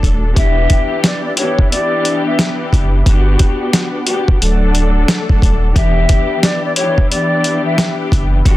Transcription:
Already playing: F#3 A3 D4 A4
0.03 D#1, kick, closed hi-hat
0.34 E1 E3 B3 D4 G4 E5, kick, closed hi-hat
0.39 B4 E5
0.70 kick, closed hi-hat
1.04 D5, snare, closed hi-hat
1.25 D5
1.37 E3 B3 D4 G4 C#5, closed hi-hat
1.59 kick
1.71 E3 B3 D4 G4 D5, closed hi-hat
2.05 closed hi-hat
2.27 E5
2.39 snare, closed hi-hat
2.73 F#1, kick, closed hi-hat
3.06 G1 B3 D4 F#4 G4 F#5, kick, closed hi-hat
3.39 kick, closed hi-hat
3.73 snare, closed hi-hat
4.07 B3 D4 F#4 G4, closed hi-hat
4.28 kick
4.40 D1 F#3 A3 D4 A4 D5, closed hi-hat
4.75 closed hi-hat
5.08 snare, closed hi-hat
5.29 kick
5.42 D#1, kick, closed hi-hat
5.73 E1 E3 B3 D4 G4 E5, kick, closed hi-hat
5.78 B4 E5
6.09 kick, closed hi-hat
6.43 D5, snare, closed hi-hat
6.65 D5
6.76 E3 B3 D4 G4 C#5, closed hi-hat
6.98 kick
7.10 E3 B3 D4 G4 D5, closed hi-hat
7.44 closed hi-hat
7.66 E5
7.78 snare, closed hi-hat
8.12 F#1, kick, closed hi-hat
8.45 G1 B3 D4 F#4 G4 F#5, kick, closed hi-hat

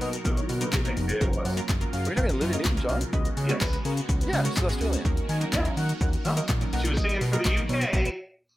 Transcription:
Already playing: B2 D#3 F#3 A#3 B3 D#4 F#4 A#4
0.01 B2 D#5, open hi-hat, shaker
0.13 closed hi-hat, shaker
0.25 B1 F#3 A#3 B3 D#4 A#4, kick, shaker
0.37 C#5, closed hi-hat, shaker
0.49 B2, open hi-hat, shaker
0.61 F#3 A#3 B3 D#4 A#4 B4, closed hi-hat, shaker
0.73 B1, kick, snare, clap, shaker
0.85 F#3 A#3 B3 D#4 A#4, closed hi-hat, shaker
0.97 F1, open hi-hat, shaker
1.09 closed hi-hat, shaker
1.21 F#1 C#3 F#3 A#3 C#4 F4 A#4, kick, shaker
1.33 closed hi-hat, shaker
1.45 F#2 F#5, open hi-hat, shaker
1.57 F#3 A#3 C#4 F4 A#4, closed hi-hat, shaker
1.69 F#1, kick, snare, clap, shaker
1.81 F#3 A#3 C#4 F4 A#4, closed hi-hat, shaker
1.93 F#2 F5, open hi-hat, shaker
2.05 closed hi-hat, shaker
2.17 F#1 F#3 A#3 C#4 F4 A#4 F5, kick, shaker
2.29 closed hi-hat, shaker
2.41 F#2, open hi-hat, shaker
2.53 F#3 A#3 C#4 F4 A#4 D#5, closed hi-hat, shaker
2.65 C#2, kick, snare, clap, shaker
2.77 F#3 A#3 C#4 F4 A#4, closed hi-hat, shaker
2.89 B1 F5, open hi-hat, shaker
3.01 closed hi-hat, shaker
3.13 C#2 G#3 B3 C#4 F#4 B4 D#5, kick, shaker
3.25 closed hi-hat, shaker
3.37 C#3, open hi-hat, shaker
3.49 G#3 B3 C#4 F#4 B4 C#5, closed hi-hat, shaker
3.61 C#2 B4, kick, snare, clap, shaker
3.73 G#3 B3 C#4 F#4 B4, closed hi-hat, shaker
3.85 C#3 A#4, open hi-hat, shaker
3.97 closed hi-hat, shaker
4.09 C#2 G#3 B3 C#4 F#4 B4, kick, shaker
4.21 B4, closed hi-hat, shaker
4.33 C#3, open hi-hat, shaker
4.45 G#3 B3 C#4 F#4 A#4 C#5, closed hi-hat, shaker
4.57 G#2, kick, snare, clap, shaker
4.69 G#3 B3 C#4 F#4 G#4, closed hi-hat, shaker
4.81 C#2, open hi-hat, shaker
4.93 closed hi-hat, shaker
5.05 D#2 F#3 A#3 C#4 D#4 A#4, kick, shaker
5.17 closed hi-hat, shaker
5.29 D#3 G#5, open hi-hat, shaker
5.41 F#3 A#3 C#4 D#4 A#4, closed hi-hat, shaker
5.53 D#2, kick, snare, clap, shaker
5.65 F#3 A#3 C#4 D#4 A#4, closed hi-hat, shaker
5.77 D#3 F#5, open hi-hat, shaker
5.89 closed hi-hat, shaker
6.01 D#2 F#3 A#3 C#4 D#4 A#4 F#5, kick, shaker
6.13 closed hi-hat, shaker
6.25 D#3, open hi-hat, shaker
6.37 F#3 A#3 C#4 D#4 A#4 D#5, closed hi-hat, shaker
6.49 A#2, kick, snare, clap, shaker
6.61 F#3 A#3 C#4 D#4 A#4, closed hi-hat, shaker
6.73 B1 B2 F#3 A#3 B3 D#4 A#4 F#5, open hi-hat, shaker
6.85 closed hi-hat, shaker
6.97 D#5, kick, shaker
7.09 closed hi-hat, shaker
7.21 B2, open hi-hat, shaker
7.33 F#3 A#3 B3 D#4 A#4 D#5, closed hi-hat, shaker
7.45 B1 D#5, kick, snare, clap, shaker
7.57 F#3 A#3 B3 D#4 A#4, closed hi-hat, shaker
7.69 B2 C#5, open hi-hat, shaker
7.81 closed hi-hat, shaker
7.93 B1 F#3 A#3 B3 D#4 A#4, kick, shaker
8.05 B4, closed hi-hat, shaker

